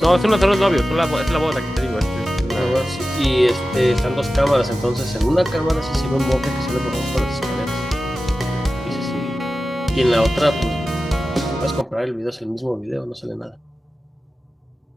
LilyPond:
<<
  \new Staff \with { instrumentName = "Analog synth pad" } { \time 4/4 \key dis \minor \tempo 4 = 122 r1 | r1 | r1 | r1 |
r1 | <ais' dis'' eis'' dis'''>1 | }
  \new Staff \with { instrumentName = "Clean electric guitar" } { \time 4/4 \key dis \minor <fis ais'>8 b8 dis'8 b8 dis'8 ais'8 b8 dis'8 | <eis ais'>8 cis'8 eis'8 cis'8 eis'8 ais'8 cis'8 gis8 | <gis ais'>8 b8 dis'8 b8 dis'8 ais'8 b8 dis'8 | <eis gis'>8 b8 cis'8 b8 cis'8 gis'8 b8 cis'8 |
<fis fis'>8 ais8 dis'8 ais8 eis8 gis'8 b8 cis'8 | eis8 ais8 dis'8 eis'8 ais8 eis'8 dis'8 ais8 | }
  \new Staff \with { instrumentName = "Tenor saxophone" } { \time 4/4 \key dis \minor b8 dis'2. ais8 | cis'8 dis'8 eis'8 eis'8 dis'8 cis'4 ais8~ | ais4. r2 b8~ | b8 cis'4 dis'8 eis'8 cis'8 b8 cis'8 |
dis'8 b4 cis'4. cis'4 | eis'2 dis'8 cis'4 r8 | }
  \new Staff \with { instrumentName = "Tine electric piano" } { \time 4/4 \key dis \minor <fis b dis' ais'>1 | <eis cis' eis' ais'>2.~ <eis cis' eis' ais'>8 <b, gis dis' ais'>8~ | <b, gis dis' ais'>2.~ <b, gis dis' ais'>8 r8 | <eis b cis' gis'>1 |
<b, fis dis' ais'>2 <eis b cis' gis'>2 | <dis eis ais eis'>1 | }
  \new Staff \with { instrumentName = "Picked electric bass" } { \clef bass \time 4/4 \key dis \minor b,,8 b,,8 b,,8 b,,8 b,,8 b,,8 ais,,8 eis,,8 | fis,,8 fis,,8 fis,,8 fis,,8 fis,,8 fis,,8 eis,,8 gis,,8~ | gis,,8 gis,,8 gis,,8 gis,,8 gis,,8 gis,,8 gis,,8 bis,,8 | cis,8 cis,8 cis,8 cis,8 cis,8 cis,8 b,,8 ais,,8 |
b,,8 b,,8 b,,8 b,,8 r2 | dis,8 dis,8 dis,8 dis,8 dis,8 dis,8 cis,8 d,8 | }
  \new DrumStaff \with { instrumentName = "Drums" } \drummode { \time 4/4 <hh bd>8 hh16 <hh bd>16 <hh ss>8 <hh bd>8 hh16 hh16 <hh bd>8 <hh ss>8 <hh bd>8 | <hh bd>8 hh16 bd16 <hh ss>8 hh8 hh16 hh16 <hh bd>8 <hh ss>8 hh8 | <hh bd>8 hh16 <hh bd>16 <hh ss>8 hh8 hh8 <hh bd>8 <hh ss>8 <hh bd>8 | <hh bd>8 hh16 <hh bd>16 <hh ss>8 hh8 hh16 hh16 <hh bd>8 <hh ss>8 hh8 |
<hh bd>8 hh16 <hh bd>16 <hh ss>8 <hh bd>8 r4 r4 | <cymc bd>8 hh16 <hh bd>16 <hh sn tamb>8 <hh bd>8 hh8 <hh bd>8 <hh sn tamb>8 hho8 | }
>>